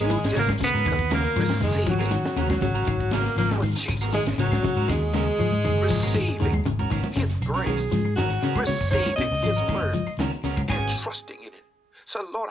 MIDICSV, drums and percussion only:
0, 0, Header, 1, 3, 480
1, 0, Start_track
1, 0, Tempo, 504202
1, 823, Time_signature, 4, 2, 24, 8
1, 11752, End_track
2, 0, Start_track
2, 0, Title_t, "Shekere"
2, 0, Note_on_c, 9, 82, 32
2, 92, Note_off_c, 9, 82, 0
2, 114, Note_on_c, 9, 82, 73
2, 209, Note_off_c, 9, 82, 0
2, 233, Note_on_c, 9, 82, 31
2, 328, Note_off_c, 9, 82, 0
2, 348, Note_on_c, 9, 82, 91
2, 443, Note_off_c, 9, 82, 0
2, 472, Note_on_c, 9, 82, 31
2, 567, Note_off_c, 9, 82, 0
2, 584, Note_on_c, 9, 82, 75
2, 679, Note_off_c, 9, 82, 0
2, 709, Note_on_c, 9, 82, 30
2, 804, Note_off_c, 9, 82, 0
2, 822, Note_on_c, 9, 82, 95
2, 918, Note_off_c, 9, 82, 0
2, 943, Note_on_c, 9, 82, 29
2, 1038, Note_off_c, 9, 82, 0
2, 1055, Note_on_c, 9, 82, 77
2, 1150, Note_off_c, 9, 82, 0
2, 1176, Note_on_c, 9, 82, 29
2, 1271, Note_off_c, 9, 82, 0
2, 1293, Note_on_c, 9, 82, 92
2, 1388, Note_off_c, 9, 82, 0
2, 1420, Note_on_c, 9, 82, 31
2, 1516, Note_off_c, 9, 82, 0
2, 1543, Note_on_c, 9, 82, 79
2, 1638, Note_off_c, 9, 82, 0
2, 1669, Note_on_c, 9, 82, 30
2, 1764, Note_off_c, 9, 82, 0
2, 1780, Note_on_c, 9, 82, 89
2, 1875, Note_off_c, 9, 82, 0
2, 1908, Note_on_c, 9, 82, 31
2, 2003, Note_off_c, 9, 82, 0
2, 2020, Note_on_c, 9, 82, 73
2, 2115, Note_off_c, 9, 82, 0
2, 2141, Note_on_c, 9, 82, 31
2, 2236, Note_off_c, 9, 82, 0
2, 2258, Note_on_c, 9, 82, 92
2, 2353, Note_off_c, 9, 82, 0
2, 2383, Note_on_c, 9, 82, 32
2, 2478, Note_off_c, 9, 82, 0
2, 2494, Note_on_c, 9, 82, 78
2, 2589, Note_off_c, 9, 82, 0
2, 2614, Note_on_c, 9, 82, 27
2, 2709, Note_off_c, 9, 82, 0
2, 2727, Note_on_c, 9, 82, 96
2, 2822, Note_off_c, 9, 82, 0
2, 2858, Note_on_c, 9, 82, 29
2, 2953, Note_off_c, 9, 82, 0
2, 2975, Note_on_c, 9, 82, 72
2, 3071, Note_off_c, 9, 82, 0
2, 3099, Note_on_c, 9, 82, 31
2, 3194, Note_off_c, 9, 82, 0
2, 3209, Note_on_c, 9, 82, 92
2, 3304, Note_off_c, 9, 82, 0
2, 3342, Note_on_c, 9, 82, 30
2, 3437, Note_off_c, 9, 82, 0
2, 3458, Note_on_c, 9, 82, 78
2, 3553, Note_off_c, 9, 82, 0
2, 3579, Note_on_c, 9, 82, 29
2, 3675, Note_off_c, 9, 82, 0
2, 3697, Note_on_c, 9, 82, 88
2, 3792, Note_off_c, 9, 82, 0
2, 3824, Note_on_c, 9, 82, 30
2, 3919, Note_off_c, 9, 82, 0
2, 3938, Note_on_c, 9, 82, 74
2, 4033, Note_off_c, 9, 82, 0
2, 4063, Note_on_c, 9, 82, 30
2, 4159, Note_off_c, 9, 82, 0
2, 4172, Note_on_c, 9, 82, 95
2, 4267, Note_off_c, 9, 82, 0
2, 4299, Note_on_c, 9, 82, 29
2, 4394, Note_off_c, 9, 82, 0
2, 4415, Note_on_c, 9, 82, 79
2, 4510, Note_off_c, 9, 82, 0
2, 4541, Note_on_c, 9, 82, 30
2, 4636, Note_off_c, 9, 82, 0
2, 4649, Note_on_c, 9, 82, 96
2, 4744, Note_off_c, 9, 82, 0
2, 4777, Note_on_c, 9, 82, 30
2, 4872, Note_off_c, 9, 82, 0
2, 4891, Note_on_c, 9, 82, 72
2, 4986, Note_off_c, 9, 82, 0
2, 5022, Note_on_c, 9, 82, 30
2, 5117, Note_off_c, 9, 82, 0
2, 5132, Note_on_c, 9, 82, 91
2, 5227, Note_off_c, 9, 82, 0
2, 5262, Note_on_c, 9, 82, 30
2, 5357, Note_off_c, 9, 82, 0
2, 5373, Note_on_c, 9, 82, 77
2, 5468, Note_off_c, 9, 82, 0
2, 5502, Note_on_c, 9, 82, 32
2, 5597, Note_off_c, 9, 82, 0
2, 5621, Note_on_c, 9, 82, 87
2, 5716, Note_off_c, 9, 82, 0
2, 5744, Note_on_c, 9, 82, 30
2, 5840, Note_off_c, 9, 82, 0
2, 5857, Note_on_c, 9, 82, 79
2, 5953, Note_off_c, 9, 82, 0
2, 5986, Note_on_c, 9, 82, 31
2, 6081, Note_off_c, 9, 82, 0
2, 6098, Note_on_c, 9, 82, 95
2, 6193, Note_off_c, 9, 82, 0
2, 6225, Note_on_c, 9, 82, 30
2, 6320, Note_off_c, 9, 82, 0
2, 6343, Note_on_c, 9, 82, 75
2, 6438, Note_off_c, 9, 82, 0
2, 6466, Note_on_c, 9, 82, 29
2, 6561, Note_off_c, 9, 82, 0
2, 6585, Note_on_c, 9, 82, 83
2, 6680, Note_off_c, 9, 82, 0
2, 6698, Note_on_c, 9, 82, 28
2, 6793, Note_off_c, 9, 82, 0
2, 6815, Note_on_c, 9, 82, 69
2, 6910, Note_off_c, 9, 82, 0
2, 6953, Note_on_c, 9, 82, 27
2, 7048, Note_off_c, 9, 82, 0
2, 7067, Note_on_c, 9, 82, 89
2, 7162, Note_off_c, 9, 82, 0
2, 7192, Note_on_c, 9, 82, 27
2, 7287, Note_off_c, 9, 82, 0
2, 7306, Note_on_c, 9, 82, 69
2, 7401, Note_off_c, 9, 82, 0
2, 7427, Note_on_c, 9, 82, 27
2, 7522, Note_off_c, 9, 82, 0
2, 7545, Note_on_c, 9, 82, 84
2, 7640, Note_off_c, 9, 82, 0
2, 7670, Note_on_c, 9, 82, 28
2, 7765, Note_off_c, 9, 82, 0
2, 7784, Note_on_c, 9, 82, 72
2, 7879, Note_off_c, 9, 82, 0
2, 7903, Note_on_c, 9, 82, 28
2, 7998, Note_off_c, 9, 82, 0
2, 8022, Note_on_c, 9, 82, 86
2, 8117, Note_off_c, 9, 82, 0
2, 8145, Note_on_c, 9, 82, 27
2, 8240, Note_off_c, 9, 82, 0
2, 8253, Note_on_c, 9, 82, 72
2, 8348, Note_off_c, 9, 82, 0
2, 8379, Note_on_c, 9, 82, 27
2, 8474, Note_off_c, 9, 82, 0
2, 8489, Note_on_c, 9, 82, 84
2, 8584, Note_off_c, 9, 82, 0
2, 8618, Note_on_c, 9, 82, 28
2, 8713, Note_off_c, 9, 82, 0
2, 8735, Note_on_c, 9, 82, 68
2, 8831, Note_off_c, 9, 82, 0
2, 8863, Note_on_c, 9, 82, 29
2, 8958, Note_off_c, 9, 82, 0
2, 8984, Note_on_c, 9, 82, 82
2, 9079, Note_off_c, 9, 82, 0
2, 9102, Note_on_c, 9, 82, 27
2, 9197, Note_off_c, 9, 82, 0
2, 9213, Note_on_c, 9, 82, 68
2, 9308, Note_off_c, 9, 82, 0
2, 9332, Note_on_c, 9, 82, 30
2, 9428, Note_off_c, 9, 82, 0
2, 9454, Note_on_c, 9, 82, 83
2, 9549, Note_off_c, 9, 82, 0
2, 9581, Note_on_c, 9, 82, 28
2, 9677, Note_off_c, 9, 82, 0
2, 9704, Note_on_c, 9, 82, 72
2, 9800, Note_off_c, 9, 82, 0
2, 9831, Note_on_c, 9, 82, 29
2, 9927, Note_off_c, 9, 82, 0
2, 9936, Note_on_c, 9, 82, 89
2, 10031, Note_off_c, 9, 82, 0
2, 10064, Note_on_c, 9, 82, 28
2, 10160, Note_off_c, 9, 82, 0
2, 10179, Note_on_c, 9, 82, 98
2, 10274, Note_off_c, 9, 82, 0
2, 11752, End_track
3, 0, Start_track
3, 0, Title_t, "Drums"
3, 96, Note_on_c, 9, 63, 103
3, 106, Note_on_c, 9, 53, 56
3, 191, Note_off_c, 9, 63, 0
3, 201, Note_off_c, 9, 53, 0
3, 229, Note_on_c, 9, 53, 58
3, 238, Note_on_c, 9, 38, 81
3, 325, Note_off_c, 9, 53, 0
3, 333, Note_off_c, 9, 38, 0
3, 346, Note_on_c, 9, 53, 51
3, 355, Note_on_c, 9, 38, 28
3, 441, Note_off_c, 9, 53, 0
3, 450, Note_off_c, 9, 38, 0
3, 461, Note_on_c, 9, 63, 93
3, 463, Note_on_c, 9, 75, 72
3, 465, Note_on_c, 9, 36, 72
3, 472, Note_on_c, 9, 38, 70
3, 556, Note_off_c, 9, 63, 0
3, 559, Note_off_c, 9, 75, 0
3, 561, Note_off_c, 9, 36, 0
3, 567, Note_off_c, 9, 38, 0
3, 572, Note_on_c, 9, 64, 87
3, 581, Note_on_c, 9, 46, 61
3, 582, Note_on_c, 9, 36, 68
3, 667, Note_off_c, 9, 64, 0
3, 676, Note_off_c, 9, 46, 0
3, 677, Note_off_c, 9, 36, 0
3, 812, Note_on_c, 9, 75, 71
3, 818, Note_on_c, 9, 53, 51
3, 821, Note_on_c, 9, 36, 91
3, 908, Note_off_c, 9, 75, 0
3, 913, Note_off_c, 9, 53, 0
3, 916, Note_off_c, 9, 36, 0
3, 942, Note_on_c, 9, 36, 70
3, 1037, Note_off_c, 9, 36, 0
3, 1056, Note_on_c, 9, 53, 53
3, 1059, Note_on_c, 9, 63, 97
3, 1064, Note_on_c, 9, 38, 80
3, 1151, Note_off_c, 9, 53, 0
3, 1154, Note_off_c, 9, 63, 0
3, 1159, Note_off_c, 9, 38, 0
3, 1182, Note_on_c, 9, 53, 51
3, 1191, Note_on_c, 9, 38, 28
3, 1278, Note_off_c, 9, 53, 0
3, 1286, Note_off_c, 9, 38, 0
3, 1293, Note_on_c, 9, 75, 68
3, 1297, Note_on_c, 9, 53, 53
3, 1389, Note_off_c, 9, 75, 0
3, 1392, Note_off_c, 9, 53, 0
3, 1417, Note_on_c, 9, 63, 90
3, 1427, Note_on_c, 9, 38, 72
3, 1512, Note_off_c, 9, 63, 0
3, 1522, Note_off_c, 9, 38, 0
3, 1532, Note_on_c, 9, 64, 89
3, 1535, Note_on_c, 9, 75, 71
3, 1536, Note_on_c, 9, 46, 69
3, 1627, Note_off_c, 9, 64, 0
3, 1630, Note_off_c, 9, 75, 0
3, 1631, Note_off_c, 9, 46, 0
3, 1665, Note_on_c, 9, 38, 32
3, 1760, Note_off_c, 9, 38, 0
3, 1777, Note_on_c, 9, 36, 74
3, 1778, Note_on_c, 9, 53, 56
3, 1872, Note_off_c, 9, 36, 0
3, 1873, Note_off_c, 9, 53, 0
3, 1900, Note_on_c, 9, 75, 69
3, 1996, Note_off_c, 9, 75, 0
3, 2009, Note_on_c, 9, 63, 99
3, 2015, Note_on_c, 9, 53, 52
3, 2023, Note_on_c, 9, 38, 31
3, 2105, Note_off_c, 9, 63, 0
3, 2110, Note_off_c, 9, 53, 0
3, 2118, Note_off_c, 9, 38, 0
3, 2147, Note_on_c, 9, 38, 80
3, 2242, Note_off_c, 9, 38, 0
3, 2257, Note_on_c, 9, 53, 54
3, 2352, Note_off_c, 9, 53, 0
3, 2374, Note_on_c, 9, 63, 88
3, 2379, Note_on_c, 9, 36, 72
3, 2379, Note_on_c, 9, 75, 72
3, 2388, Note_on_c, 9, 38, 68
3, 2469, Note_off_c, 9, 63, 0
3, 2474, Note_off_c, 9, 75, 0
3, 2475, Note_off_c, 9, 36, 0
3, 2483, Note_off_c, 9, 38, 0
3, 2486, Note_on_c, 9, 64, 92
3, 2497, Note_on_c, 9, 36, 66
3, 2498, Note_on_c, 9, 46, 61
3, 2581, Note_off_c, 9, 64, 0
3, 2592, Note_off_c, 9, 36, 0
3, 2594, Note_off_c, 9, 46, 0
3, 2620, Note_on_c, 9, 53, 55
3, 2716, Note_off_c, 9, 53, 0
3, 2736, Note_on_c, 9, 53, 54
3, 2738, Note_on_c, 9, 36, 92
3, 2739, Note_on_c, 9, 75, 69
3, 2832, Note_off_c, 9, 53, 0
3, 2833, Note_off_c, 9, 36, 0
3, 2835, Note_off_c, 9, 75, 0
3, 2859, Note_on_c, 9, 36, 72
3, 2955, Note_off_c, 9, 36, 0
3, 2964, Note_on_c, 9, 63, 99
3, 2979, Note_on_c, 9, 53, 59
3, 2987, Note_on_c, 9, 38, 75
3, 3059, Note_off_c, 9, 63, 0
3, 3074, Note_off_c, 9, 53, 0
3, 3082, Note_off_c, 9, 38, 0
3, 3104, Note_on_c, 9, 53, 54
3, 3112, Note_on_c, 9, 38, 30
3, 3199, Note_off_c, 9, 53, 0
3, 3207, Note_off_c, 9, 38, 0
3, 3215, Note_on_c, 9, 75, 65
3, 3222, Note_on_c, 9, 53, 57
3, 3230, Note_on_c, 9, 38, 31
3, 3310, Note_off_c, 9, 75, 0
3, 3317, Note_off_c, 9, 53, 0
3, 3326, Note_off_c, 9, 38, 0
3, 3334, Note_on_c, 9, 63, 86
3, 3346, Note_on_c, 9, 38, 71
3, 3430, Note_off_c, 9, 63, 0
3, 3441, Note_off_c, 9, 38, 0
3, 3456, Note_on_c, 9, 46, 69
3, 3457, Note_on_c, 9, 64, 82
3, 3459, Note_on_c, 9, 75, 69
3, 3551, Note_off_c, 9, 46, 0
3, 3552, Note_off_c, 9, 64, 0
3, 3554, Note_off_c, 9, 75, 0
3, 3580, Note_on_c, 9, 53, 59
3, 3589, Note_on_c, 9, 38, 30
3, 3675, Note_off_c, 9, 53, 0
3, 3684, Note_off_c, 9, 38, 0
3, 3699, Note_on_c, 9, 36, 79
3, 3701, Note_on_c, 9, 53, 61
3, 3709, Note_on_c, 9, 38, 31
3, 3794, Note_off_c, 9, 36, 0
3, 3796, Note_off_c, 9, 53, 0
3, 3805, Note_off_c, 9, 38, 0
3, 3817, Note_on_c, 9, 75, 69
3, 3912, Note_off_c, 9, 75, 0
3, 3936, Note_on_c, 9, 63, 95
3, 3941, Note_on_c, 9, 53, 58
3, 4031, Note_off_c, 9, 63, 0
3, 4036, Note_off_c, 9, 53, 0
3, 4056, Note_on_c, 9, 64, 72
3, 4058, Note_on_c, 9, 53, 61
3, 4067, Note_on_c, 9, 38, 79
3, 4151, Note_off_c, 9, 64, 0
3, 4154, Note_off_c, 9, 53, 0
3, 4162, Note_off_c, 9, 38, 0
3, 4182, Note_on_c, 9, 53, 56
3, 4277, Note_off_c, 9, 53, 0
3, 4295, Note_on_c, 9, 75, 71
3, 4300, Note_on_c, 9, 63, 86
3, 4302, Note_on_c, 9, 36, 71
3, 4312, Note_on_c, 9, 38, 70
3, 4390, Note_off_c, 9, 75, 0
3, 4395, Note_off_c, 9, 63, 0
3, 4397, Note_off_c, 9, 36, 0
3, 4407, Note_off_c, 9, 38, 0
3, 4419, Note_on_c, 9, 46, 60
3, 4420, Note_on_c, 9, 64, 92
3, 4421, Note_on_c, 9, 36, 64
3, 4514, Note_off_c, 9, 46, 0
3, 4516, Note_off_c, 9, 36, 0
3, 4516, Note_off_c, 9, 64, 0
3, 4652, Note_on_c, 9, 75, 70
3, 4661, Note_on_c, 9, 36, 89
3, 4670, Note_on_c, 9, 38, 53
3, 4747, Note_off_c, 9, 75, 0
3, 4756, Note_off_c, 9, 36, 0
3, 4766, Note_off_c, 9, 38, 0
3, 4893, Note_on_c, 9, 63, 101
3, 4908, Note_on_c, 9, 38, 61
3, 4988, Note_off_c, 9, 63, 0
3, 5003, Note_off_c, 9, 38, 0
3, 5133, Note_on_c, 9, 75, 68
3, 5145, Note_on_c, 9, 48, 63
3, 5228, Note_off_c, 9, 75, 0
3, 5240, Note_off_c, 9, 48, 0
3, 5256, Note_on_c, 9, 63, 85
3, 5352, Note_off_c, 9, 63, 0
3, 5376, Note_on_c, 9, 64, 86
3, 5379, Note_on_c, 9, 75, 72
3, 5382, Note_on_c, 9, 48, 72
3, 5472, Note_off_c, 9, 64, 0
3, 5475, Note_off_c, 9, 75, 0
3, 5477, Note_off_c, 9, 48, 0
3, 5620, Note_on_c, 9, 47, 78
3, 5621, Note_on_c, 9, 36, 76
3, 5715, Note_off_c, 9, 47, 0
3, 5716, Note_off_c, 9, 36, 0
3, 5740, Note_on_c, 9, 75, 67
3, 5745, Note_on_c, 9, 47, 67
3, 5835, Note_off_c, 9, 75, 0
3, 5840, Note_off_c, 9, 47, 0
3, 5851, Note_on_c, 9, 63, 100
3, 5859, Note_on_c, 9, 45, 83
3, 5946, Note_off_c, 9, 63, 0
3, 5954, Note_off_c, 9, 45, 0
3, 5983, Note_on_c, 9, 45, 75
3, 6078, Note_off_c, 9, 45, 0
3, 6102, Note_on_c, 9, 45, 81
3, 6198, Note_off_c, 9, 45, 0
3, 6218, Note_on_c, 9, 63, 87
3, 6221, Note_on_c, 9, 43, 74
3, 6225, Note_on_c, 9, 75, 71
3, 6313, Note_off_c, 9, 63, 0
3, 6317, Note_off_c, 9, 43, 0
3, 6320, Note_off_c, 9, 75, 0
3, 6340, Note_on_c, 9, 64, 87
3, 6342, Note_on_c, 9, 43, 91
3, 6435, Note_off_c, 9, 64, 0
3, 6437, Note_off_c, 9, 43, 0
3, 6463, Note_on_c, 9, 63, 74
3, 6466, Note_on_c, 9, 43, 74
3, 6558, Note_off_c, 9, 63, 0
3, 6561, Note_off_c, 9, 43, 0
3, 6583, Note_on_c, 9, 36, 84
3, 6584, Note_on_c, 9, 42, 69
3, 6587, Note_on_c, 9, 75, 67
3, 6678, Note_off_c, 9, 36, 0
3, 6679, Note_off_c, 9, 42, 0
3, 6682, Note_off_c, 9, 75, 0
3, 6699, Note_on_c, 9, 63, 89
3, 6794, Note_off_c, 9, 63, 0
3, 6819, Note_on_c, 9, 42, 57
3, 6822, Note_on_c, 9, 36, 65
3, 6827, Note_on_c, 9, 38, 73
3, 6914, Note_off_c, 9, 42, 0
3, 6917, Note_off_c, 9, 36, 0
3, 6922, Note_off_c, 9, 38, 0
3, 6945, Note_on_c, 9, 42, 55
3, 6953, Note_on_c, 9, 38, 26
3, 7040, Note_off_c, 9, 42, 0
3, 7048, Note_off_c, 9, 38, 0
3, 7064, Note_on_c, 9, 75, 61
3, 7065, Note_on_c, 9, 42, 68
3, 7159, Note_off_c, 9, 75, 0
3, 7160, Note_off_c, 9, 42, 0
3, 7194, Note_on_c, 9, 38, 27
3, 7289, Note_off_c, 9, 38, 0
3, 7301, Note_on_c, 9, 42, 56
3, 7301, Note_on_c, 9, 63, 80
3, 7301, Note_on_c, 9, 64, 75
3, 7302, Note_on_c, 9, 36, 75
3, 7303, Note_on_c, 9, 75, 64
3, 7309, Note_on_c, 9, 38, 30
3, 7396, Note_off_c, 9, 42, 0
3, 7396, Note_off_c, 9, 63, 0
3, 7396, Note_off_c, 9, 64, 0
3, 7397, Note_off_c, 9, 36, 0
3, 7398, Note_off_c, 9, 75, 0
3, 7404, Note_off_c, 9, 38, 0
3, 7541, Note_on_c, 9, 42, 72
3, 7546, Note_on_c, 9, 63, 72
3, 7546, Note_on_c, 9, 64, 72
3, 7550, Note_on_c, 9, 38, 29
3, 7637, Note_off_c, 9, 42, 0
3, 7641, Note_off_c, 9, 63, 0
3, 7641, Note_off_c, 9, 64, 0
3, 7645, Note_off_c, 9, 38, 0
3, 7661, Note_on_c, 9, 75, 64
3, 7756, Note_off_c, 9, 75, 0
3, 7780, Note_on_c, 9, 42, 56
3, 7789, Note_on_c, 9, 38, 75
3, 7791, Note_on_c, 9, 63, 93
3, 7875, Note_off_c, 9, 42, 0
3, 7884, Note_off_c, 9, 38, 0
3, 7886, Note_off_c, 9, 63, 0
3, 7901, Note_on_c, 9, 42, 56
3, 7910, Note_on_c, 9, 38, 27
3, 7997, Note_off_c, 9, 42, 0
3, 8005, Note_off_c, 9, 38, 0
3, 8022, Note_on_c, 9, 42, 64
3, 8030, Note_on_c, 9, 38, 26
3, 8117, Note_off_c, 9, 42, 0
3, 8125, Note_off_c, 9, 38, 0
3, 8144, Note_on_c, 9, 75, 63
3, 8146, Note_on_c, 9, 36, 71
3, 8155, Note_on_c, 9, 63, 83
3, 8239, Note_off_c, 9, 75, 0
3, 8241, Note_off_c, 9, 36, 0
3, 8250, Note_off_c, 9, 63, 0
3, 8264, Note_on_c, 9, 42, 48
3, 8271, Note_on_c, 9, 63, 68
3, 8271, Note_on_c, 9, 64, 81
3, 8359, Note_off_c, 9, 42, 0
3, 8366, Note_off_c, 9, 63, 0
3, 8366, Note_off_c, 9, 64, 0
3, 8386, Note_on_c, 9, 36, 58
3, 8481, Note_off_c, 9, 36, 0
3, 8499, Note_on_c, 9, 42, 64
3, 8503, Note_on_c, 9, 36, 92
3, 8505, Note_on_c, 9, 75, 64
3, 8595, Note_off_c, 9, 42, 0
3, 8598, Note_off_c, 9, 36, 0
3, 8600, Note_off_c, 9, 75, 0
3, 8629, Note_on_c, 9, 63, 94
3, 8724, Note_off_c, 9, 63, 0
3, 8744, Note_on_c, 9, 36, 66
3, 8744, Note_on_c, 9, 42, 53
3, 8752, Note_on_c, 9, 38, 71
3, 8839, Note_off_c, 9, 36, 0
3, 8839, Note_off_c, 9, 42, 0
3, 8847, Note_off_c, 9, 38, 0
3, 8877, Note_on_c, 9, 38, 26
3, 8972, Note_off_c, 9, 38, 0
3, 8983, Note_on_c, 9, 42, 62
3, 8984, Note_on_c, 9, 75, 67
3, 8992, Note_on_c, 9, 38, 28
3, 9078, Note_off_c, 9, 42, 0
3, 9079, Note_off_c, 9, 75, 0
3, 9087, Note_off_c, 9, 38, 0
3, 9224, Note_on_c, 9, 36, 74
3, 9225, Note_on_c, 9, 42, 51
3, 9225, Note_on_c, 9, 63, 79
3, 9225, Note_on_c, 9, 64, 77
3, 9230, Note_on_c, 9, 75, 63
3, 9319, Note_off_c, 9, 36, 0
3, 9320, Note_off_c, 9, 42, 0
3, 9320, Note_off_c, 9, 63, 0
3, 9320, Note_off_c, 9, 64, 0
3, 9326, Note_off_c, 9, 75, 0
3, 9464, Note_on_c, 9, 63, 71
3, 9464, Note_on_c, 9, 64, 71
3, 9468, Note_on_c, 9, 42, 67
3, 9560, Note_off_c, 9, 63, 0
3, 9560, Note_off_c, 9, 64, 0
3, 9563, Note_off_c, 9, 42, 0
3, 9583, Note_on_c, 9, 75, 65
3, 9678, Note_off_c, 9, 75, 0
3, 9705, Note_on_c, 9, 42, 51
3, 9706, Note_on_c, 9, 63, 94
3, 9714, Note_on_c, 9, 38, 77
3, 9801, Note_off_c, 9, 42, 0
3, 9801, Note_off_c, 9, 63, 0
3, 9809, Note_off_c, 9, 38, 0
3, 9948, Note_on_c, 9, 42, 67
3, 10043, Note_off_c, 9, 42, 0
3, 10056, Note_on_c, 9, 75, 62
3, 10066, Note_on_c, 9, 36, 73
3, 10072, Note_on_c, 9, 63, 84
3, 10151, Note_off_c, 9, 75, 0
3, 10161, Note_off_c, 9, 36, 0
3, 10167, Note_off_c, 9, 63, 0
3, 10179, Note_on_c, 9, 75, 92
3, 10183, Note_on_c, 9, 36, 76
3, 10184, Note_on_c, 9, 49, 68
3, 10186, Note_on_c, 9, 64, 98
3, 10274, Note_off_c, 9, 75, 0
3, 10278, Note_off_c, 9, 36, 0
3, 10279, Note_off_c, 9, 49, 0
3, 10281, Note_off_c, 9, 64, 0
3, 11752, End_track
0, 0, End_of_file